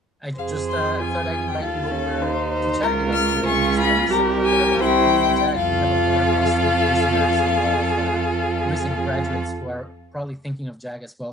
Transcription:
0.37 1.63 F2 soft
0.37 1.02 G#4 soft
0.37 1.02 C5 soft
0.37 0.46 F5 medium
0.69 1.00 C6 medium
1.00 1.61 F4 soft
1.00 1.61 G#4 soft
1.00 1.50 G#5 medium
1.48 1.63 G5 medium
1.61 2.82 D#2 soft
1.61 1.93 F4 soft
1.61 2.24 A4 soft
1.61 2.52 F5 medium
1.92 2.24 C#4 soft
2.22 2.84 D#4 medium
2.22 2.52 C5 medium
2.53 2.84 C5 medium
2.82 3.44 C#2 medium
2.82 3.44 F4 medium
2.82 3.47 A#4 medium
2.82 2.91 A#5 medium
3.13 3.45 F6 medium
3.45 4.09 C#2 medium
3.45 4.12 F4 medium
3.45 4.11 G#4 medium
3.45 3.77 C#6 medium
3.78 4.10 B5 medium
4.10 4.79 C2 medium
4.10 4.82 G4 medium
4.10 4.82 A#4 medium
4.10 4.19 A#5 medium
4.44 4.80 G#5 medium
4.80 5.31 C2 medium
4.80 5.32 E4 medium
4.80 5.32 C5 medium
4.80 5.55 G5 medium
5.56 9.38 F2 medium
5.56 9.37 F4 medium
5.56 9.38 A4 medium
5.56 9.38 F5 medium

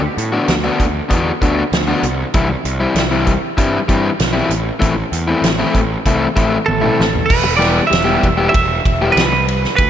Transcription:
0.01 muted overdriven electric guitar stroke soft
0.17 0.37 A2 medium
0.17 closed hi-hat medium
0.32 0.53 D3 medium
0.32 0.53 B3 medium
0.32 0.53 D4 medium
0.32 0.53 F#4 medium
0.48 0.68 D2 medium
0.48 snare loud
0.48 closed hi-hat medium
0.64 0.85 D3 medium
0.64 0.85 B3 medium
0.64 0.84 D4 medium
0.64 0.84 F#4 medium
0.80 1.00 D2 medium
0.80 kick medium
0.80 closed hi-hat medium
1.09 1.31 E2 medium
1.09 1.30 D3 medium
1.09 1.30 B3 medium
1.09 1.30 D4 medium
1.09 1.30 F#4 medium
1.09 kick medium
1.09 closed hi-hat medium
1.42 1.62 D2 medium
1.42 1.62 D3 medium
1.42 1.61 B3 medium
1.42 1.62 D4 medium
1.42 1.62 F#4 medium
1.42 kick medium
1.42 closed hi-hat medium
1.72 1.92 D2 medium
1.72 snare loud
1.72 closed hi-hat medium
1.88 2.03 D3 medium
1.88 2.03 B3 medium
1.88 2.03 D4 medium
1.88 2.03 F#4 medium
2.03 2.23 C2 medium
2.03 closed hi-hat soft
2.34 2.54 C2 medium
2.34 2.50 E3 medium
2.34 2.49 G3 medium
2.34 2.49 C4 medium
2.34 2.48 E4 medium
2.34 kick loud
2.34 closed hi-hat medium
2.49 muted overdriven electric guitar stroke soft
2.65 2.85 C2 medium
2.65 closed hi-hat medium
2.80 3.01 E3 medium
2.80 3.01 G3 medium
2.80 3.01 C4 medium
2.80 3.00 E4 medium
2.95 3.35 C2 medium
2.95 snare loud
2.95 closed hi-hat medium
3.11 3.32 E3 medium
3.11 3.32 G3 medium
3.11 3.32 C4 medium
3.11 3.31 E4 medium
3.27 kick medium
3.27 closed hi-hat medium
3.57 3.78 G2 medium
3.57 3.77 E3 medium
3.57 3.78 G3 medium
3.57 3.78 C4 medium
3.57 3.78 E4 medium
3.57 kick medium
3.57 closed hi-hat medium
3.88 4.09 G2 medium
3.88 4.08 E3 medium
3.88 4.09 G3 medium
3.88 4.09 C4 medium
3.88 4.09 E4 medium
3.88 kick medium
3.88 closed hi-hat medium
4.20 4.40 B1 medium
4.20 snare loud
4.20 closed hi-hat medium
4.33 4.50 E3 medium
4.33 4.50 G3 medium
4.33 4.50 C4 medium
4.33 4.49 E4 medium
4.50 4.70 A1 medium
4.50 closed hi-hat medium
4.79 5.02 A1 medium
4.79 4.95 E3 medium
4.79 4.95 A3 medium
4.79 4.94 C4 medium
4.79 4.94 E4 medium
4.79 kick loud
4.79 closed hi-hat medium
4.95 muted overdriven electric guitar stroke soft
5.12 5.32 E2 medium
5.12 closed hi-hat medium
5.28 5.48 E3 medium
5.28 5.48 A3 medium
5.28 5.48 C4 medium
5.28 5.48 E4 medium
5.42 5.62 A1 medium
5.42 snare loud
5.42 closed hi-hat medium
5.59 5.79 E3 medium
5.59 5.79 A3 medium
5.59 5.79 C4 medium
5.59 5.79 E4 medium
5.75 5.94 A1 medium
5.75 kick medium
5.75 closed hi-hat medium
6.06 6.26 C2 medium
6.06 6.26 E3 medium
6.06 6.26 A3 medium
6.06 6.26 C4 medium
6.06 6.26 E4 medium
6.06 kick medium
6.06 closed hi-hat medium
6.36 6.56 A1 medium
6.36 6.56 E3 medium
6.36 6.56 A3 medium
6.36 6.56 C4 medium
6.36 6.57 E4 medium
6.36 kick medium
6.36 closed hi-hat medium
6.66 6.88 A1 medium
6.66 7.30 A4 medium
6.66 high tom medium
6.81 7.03 E3 medium
6.81 7.03 A3 medium
6.81 7.03 C4 medium
6.81 7.02 E4 medium
6.81 mid tom medium
7.00 7.19 A1 medium
7.00 snare medium
7.15 floor tom medium
7.26 7.56 B4 medium
7.30 7.79 E1 medium
7.30 kick loud
7.30 crash loud
7.44 muted overdriven electric guitar stroke soft
7.57 7.79 E3 medium
7.57 7.79 G3 medium
7.57 7.80 B3 medium
7.57 7.80 G4 medium
7.57 7.87 D5 medium
7.62 snare soft
7.62 ride medium
7.87 8.47 E5 medium
7.87 muted overdriven electric guitar stroke soft
7.91 8.16 E1 medium
7.91 snare loud
7.91 ride medium
8.04 8.26 E3 medium
8.04 8.26 G3 medium
8.04 8.26 B3 medium
8.04 8.26 G4 medium
8.23 8.48 E1 medium
8.23 kick medium
8.23 ride medium
8.37 8.52 E3 medium
8.37 8.52 G3 medium
8.37 8.53 B3 medium
8.37 8.53 G4 medium
8.49 9.09 E5 medium
8.53 8.79 E1 medium
8.53 muted overdriven electric guitar stroke soft
8.53 kick loud
8.53 ride medium
8.85 9.10 E1 medium
8.85 kick medium
8.85 ride medium
9.02 9.21 E3 medium
9.02 9.21 G3 medium
9.02 9.21 B3 medium
9.02 9.21 G4 medium
9.12 9.65 C2 medium
9.12 9.75 B4 medium
9.17 snare loud
9.17 ride medium
9.32 muted overdriven electric guitar stroke soft
9.48 ride medium
9.64 snare soft
9.76 9.89 D2 medium
9.76 9.89 B4 medium
9.76 kick loud
9.76 ride medium

